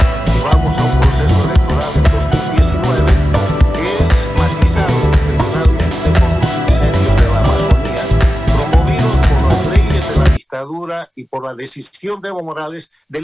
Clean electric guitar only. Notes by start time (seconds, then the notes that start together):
0.00 E5
0.51 F#5
0.78 F#5
2.06 E5
2.32 F#5
2.57 E5
3.34 D5
3.85 B4
4.36 B4
4.62 B4
4.76 A4
4.88 A4
6.17 E5
6.43 F#5
6.68 E5
7.26 D5
7.44 D5
7.70 E5
8.73 F#5